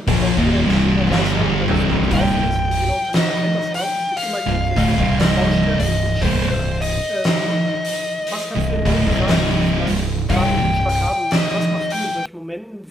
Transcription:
0.07 A#1 A#2 F3, kick, open hi-hat
0.37 D#1 D#2 A#2, kick
0.66 C1 C2 G2 C3, snare
1.09 G1 G2 D3 G3, snare
1.40 high tom
1.68 C1 C2 G2 C3, mid tom
1.90 floor tom
2.11 C1 C2 G2 G5, kick, open hi-hat
2.40 C1 C2 G2
2.71 open hi-hat
3.13 D#5, snare, open hi-hat
3.74 G5, open hi-hat
4.17 F5, open hi-hat
4.46 C1 C2 G2
4.76 D1 D2 A2, kick, open hi-hat
4.97 C1 C2 G2 C3, kick
5.19 D#5, snare, open hi-hat
5.78 C1 C2 G2 D#5, open hi-hat
6.22 C1 C2 G2 C5, kick, open hi-hat
6.52 C1 C2 G2
6.82 D#5, open hi-hat
7.24 snare, open hi-hat
7.85 open hi-hat
8.27 open hi-hat
8.56 C1 C2 G2
8.85 D1 D2 A2, kick, open hi-hat
9.06 C1 C2 G2 C3, kick
9.28 snare, open hi-hat
9.87 C1 C2 G2, open hi-hat
10.29 C1 C2 G2 G5, kick, open hi-hat
10.60 C1 C2 G2
10.89 open hi-hat
11.31 D#5, snare, open hi-hat
11.90 G5, open hi-hat

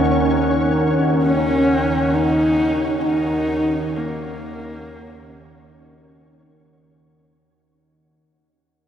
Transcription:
Already playing: D#2 D#3 C#4 A#4 C#5 F#5
1.23 C#4
2.14 D#4
3.04 D#4
3.96 A#3

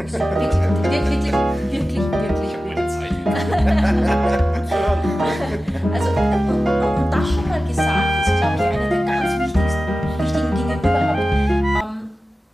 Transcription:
Already playing: D#2
0.20 G4 D5 D#5 G5
0.35 D#4 G4 A#4 D#5
0.52 F2
0.69 G3 G#3 D#4
0.84 F4 G#4 C5 F5
1.01 C#2
1.32 F3 B3 D#4 G#4 C#5 F5 G#5
1.80 D#2
1.96 F3 G3 D5
2.13 D2 G4 D5 D#5 G5
2.29 D#2 D#4 G4 A#4 D#5
2.77 F4 F5
3.10 F2
3.26 G3 G#3 D#4 G#4 D#5 F5 G#5
3.58 C#2
3.90 F3 B3 D#4
4.08 G#4 C#5 F5 G#5
4.23 F4 B4 C#5 F5
4.39 D#2
4.71 G4 D5 D#5 G5
4.87 D#2
5.03 F3 G3 D4
5.19 A#4 D#5 G5 A#5
5.68 F2
5.83 G3 G#3 D#4
6.00 A#4 A#5
6.16 C#2 G#4 D#5 F5 G#5
6.33 G4 G5
6.49 F3 B3 D#4
6.66 F4 B4 C#5 F5
6.82 G#4 C#5 F5 G#5
6.96 D#2
7.13 F3 G3 D4
7.29 D2
7.45 D#2
7.78 D#3 D#4 D#5 G5
7.95 G3 G4 A#4
8.26 F2 G#3 G#4 C5
8.42 D#3 D#4 D#5 G#5
8.58 G#3 G#4 C5 F5
8.73 C#2 D#5
8.90 F3 F4 F5
9.06 G#5
9.21 F3 F4 F5 G5
9.39 F5
9.54 D#2 G3 G4 A#4 D#5
9.87 G3 G4 A#4
10.03 D#2
10.19 D#3 D#4 D#5
10.34 D#3 D#4 D#5
10.52 G3 G4 A#4
10.68 D#5
10.83 F2 G#3 G#4 C5 F5
11.01 D#3 D#4 D#5
11.14 G#3 G#4 C5 G5
11.32 C#2
11.47 F3 F4 F5 G#5
11.62 B5

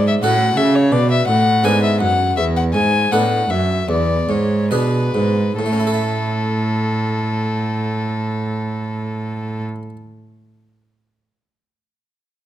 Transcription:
Already playing: G#2
0.08 E5
0.23 A2 C#4 F#4 A4 F#5
0.57 C#3 E5
0.75 C#5
0.92 B2 D5
1.11 E5
1.28 A2 F#5
1.64 G#2 B3 D4 A4 G#5
1.84 E5
2.00 F#2 F#5
2.36 E2 E5
2.57 F#5
2.73 G#2 G#5
3.11 A2 B3 D4 A4 F#5
3.50 F#2 E5
3.89 E2 D5
4.29 G#2 C#5
4.71 B2 B3 D4 G#4 B4
5.15 G#2
5.59 A2 A4
5.66 A3
5.73 C#4
5.80 E4
5.87 A4
5.94 E5

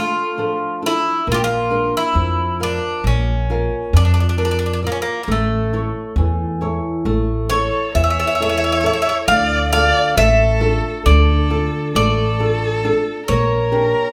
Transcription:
Already playing: A3 D4 F4 A4
0.38 F3 D4 A4
0.82 D4 E4 A4
1.27 A#1 A#3
1.32 F4 G4
1.44 F4
1.70 D4 A#4 D5
1.97 E4
2.14 F2 F3
2.60 D4 F4 A#4 F5
3.04 A#1 A#3 C#4
3.50 F4 A#4 F5
3.93 F2 F3 D4
4.05 D4
4.14 D4
4.20 D4
4.29 D4
4.37 D4 F4 A#4 D5
4.45 D4
4.51 D4
4.59 D4
4.66 D4
4.73 D4
4.82 F4 A#4 D5
4.87 A#3
4.92 C#4
5.02 A#3
5.23 A#3
5.28 A1 A3
5.73 E4 A4 C#5
6.16 E2 E3
6.61 E4 A4 C#5
7.05 A1 A3
7.50 E4 A4 C#5
7.95 E2 E3 C#5 E5
8.04 E5
8.10 E5
8.20 E5
8.27 E5
8.35 E5
8.40 E4 A4 C#5 E5
8.49 E5
8.58 E5
8.64 E5
8.72 E5
8.81 E4 A4 E5
8.85 C#5 E5
8.93 E5
9.02 E5
9.09 E5
9.28 D2 D3 D5 F5
9.72 D4 F4 A4 D5 F5
10.17 A1 A3 A4 E5
10.60 D4 F4 A4
11.06 D2 D3 A4 D5
11.50 D4 F4 A4
11.95 A1 A3 A4 D5
12.40 D4 F4 A4
12.84 D4 F4 A4
13.28 A#1 A#3 A#4 C#5
13.72 D4 G4 A#4

